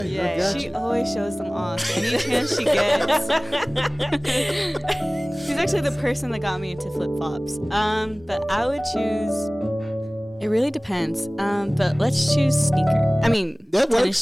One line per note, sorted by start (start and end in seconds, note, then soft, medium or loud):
0.00 1.53 E2 soft
0.24 0.70 D5 medium
0.74 0.91 F#5 medium
0.90 1.55 G3 soft
0.90 1.55 D4 soft
0.90 1.55 E4 soft
0.90 1.38 E5 medium
1.40 1.57 E5 medium
1.56 3.62 A2 soft
1.56 1.91 C#5 medium
1.89 2.26 B4 medium
2.25 2.61 A4 soft
2.60 2.97 C#5 medium
2.95 3.64 A3 soft
2.95 3.65 C#4 soft
2.95 3.65 E4 soft
2.95 3.45 E5 soft
3.66 5.62 D2 soft
4.35 4.87 D5 medium
4.84 5.01 F#5 medium
5.00 5.64 F#3 soft
5.00 5.64 D4 soft
5.00 5.64 E4 soft
5.00 5.47 E5 medium
5.48 5.64 E5 medium
5.63 7.58 D2 soft
5.63 6.32 D5 medium
6.30 6.81 A4 medium
6.78 6.96 B4 medium
6.95 7.60 A3 soft
6.95 7.60 D4 soft
6.95 7.60 G4 soft
6.95 7.41 A4 medium
7.61 9.56 E2 soft
8.30 8.80 D5 medium
8.78 8.95 F#5 medium
8.94 9.58 G#3 soft
8.94 9.58 D4 soft
8.94 9.59 E4 soft
8.94 9.29 E5 medium
9.27 9.61 D5 medium
9.61 11.63 A2 medium
9.61 10.95 C#5 medium
10.99 11.65 A3 soft
10.99 11.65 C#4 soft
10.99 11.66 E4 soft
11.68 13.34 D1 soft
11.68 13.34 D2 soft
11.99 12.90 A2 soft
12.28 13.21 D3 soft
12.28 12.72 D5 medium
12.61 13.34 F#3 medium
12.73 12.90 F#5 medium
12.87 13.29 E5 loud
12.91 13.34 A2 soft
13.22 13.34 D3 soft
13.31 13.34 E5 medium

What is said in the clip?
Okay. Yeah, I She you. always shows them off any chance she gets. She's actually the person that got me into flip flops. Um, but I would choose. It really depends. Um, but let's choose sneakers. I mean, That tennis works.